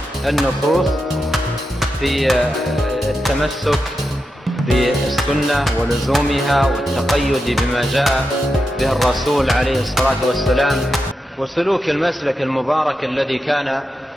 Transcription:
Already playing: C#4 F4 G#4 C#5
0.03 closed hi-hat
0.14 C#2, closed hi-hat, tambourine
0.26 C#2, closed hi-hat, tambourine
0.38 kick, clap, closed hi-hat
0.50 C#2, closed hi-hat
0.62 C#4 F4 G#4 C#5, closed hi-hat, tambourine
0.74 C#2, closed hi-hat, tambourine
0.86 D#4 F#4 A#4 D#5, kick, closed hi-hat, tambourine
0.99 closed hi-hat
1.10 D#2, closed hi-hat, tambourine
1.22 D#2, closed hi-hat, tambourine
1.34 kick, clap, closed hi-hat
1.45 A#1, closed hi-hat
1.58 closed hi-hat, tambourine
1.70 A#1, closed hi-hat, tambourine
1.82 kick, clap, closed hi-hat, tambourine
1.94 kick, closed hi-hat
2.06 D#2, closed hi-hat, tambourine
2.18 D#2, closed hi-hat, tambourine
2.30 kick, clap, closed hi-hat
2.42 D#2, closed hi-hat
2.54 D#4 F#4 A#4 D#5, closed hi-hat, tambourine
2.66 D#2, closed hi-hat, tambourine
2.78 D#4 G#4 C5 D#5, kick, closed hi-hat, tambourine
2.90 closed hi-hat
3.02 G#1, closed hi-hat, tambourine
3.14 C2, closed hi-hat, tambourine
3.26 kick, clap, closed hi-hat, tambourine
3.38 G#1, closed hi-hat
3.51 closed hi-hat, tambourine
3.62 G#1, closed hi-hat, tambourine
3.73 kick, clap, closed hi-hat, tambourine
3.86 clap, closed hi-hat
3.98 C#2, closed hi-hat, tambourine
4.10 C#2, closed hi-hat, tambourine
4.47 high tom
4.59 mid tom
4.70 C#4 F4 G#4 C#5, kick, closed hi-hat, crash, tambourine
4.82 closed hi-hat
4.94 C#2, open hi-hat, tambourine
5.06 C#2, closed hi-hat, tambourine
5.18 kick, clap, closed hi-hat, tambourine
5.30 G#1, closed hi-hat
5.42 open hi-hat, tambourine
5.54 G#1, closed hi-hat, tambourine
5.66 kick, clap, closed hi-hat
5.78 kick, closed hi-hat
5.90 C#2, open hi-hat, tambourine
6.02 C#2, closed hi-hat, tambourine
6.13 kick, clap, closed hi-hat, tambourine
6.26 C#2, closed hi-hat
6.38 C#4 F4 G#4 C#5, open hi-hat, tambourine
6.50 C#2, closed hi-hat, tambourine
6.62 C#4 F4 G#4 C#5, kick, closed hi-hat, tambourine
6.75 closed hi-hat
6.86 F2, open hi-hat, tambourine
6.98 F2, closed hi-hat, tambourine
7.10 kick, clap, closed hi-hat, tambourine
7.22 C#2, closed hi-hat
7.34 open hi-hat, tambourine
7.46 C#2, closed hi-hat, tambourine
7.58 kick, clap, closed hi-hat, tambourine
7.71 closed hi-hat
7.82 C#2, open hi-hat, tambourine
7.94 C#2, closed hi-hat, tambourine
8.06 kick, clap, closed hi-hat
8.18 C#2, closed hi-hat
8.30 C#4 F4 G#4 C#5, open hi-hat, tambourine
8.42 C#2, closed hi-hat, tambourine
8.54 F#4 G#4 C5 D#5, kick, closed hi-hat, tambourine
8.67 closed hi-hat
8.78 G#1, open hi-hat, tambourine
8.90 G#1, closed hi-hat, tambourine
9.02 kick, clap, closed hi-hat
9.14 D#1, closed hi-hat
9.26 open hi-hat, tambourine
9.37 D#1, closed hi-hat, tambourine
9.50 kick, clap, closed hi-hat
9.62 kick, closed hi-hat
9.74 G#1, open hi-hat, tambourine
9.86 G#1, closed hi-hat, tambourine
9.98 kick, clap, closed hi-hat
10.10 G#1, closed hi-hat
10.22 F#4 G#4 C5 D#5, open hi-hat, tambourine
10.34 G#1, closed hi-hat, tambourine
10.46 F#4 G#4 C5 D#5, kick, closed hi-hat, tambourine
10.59 closed hi-hat
10.70 C2, open hi-hat, tambourine
10.82 C2, closed hi-hat, tambourine
10.94 kick, clap, closed hi-hat, tambourine
11.06 G#1, closed hi-hat

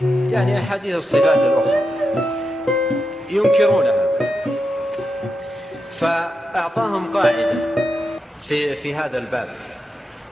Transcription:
Already playing: C3 F#4 A4
0.33 B2
0.61 A2
1.11 E4 C#5
1.23 G4
1.35 C#4 E4
1.65 D#5
2.13 A2 E5
2.67 C5
2.90 C#4
3.44 C#5
3.69 A2
4.20 D#5
4.45 C#4 C#5
4.98 G4
5.23 A2
5.74 G4
6.01 C#4
6.76 E3 E4
7.24 D5
7.52 B3
7.77 D#5

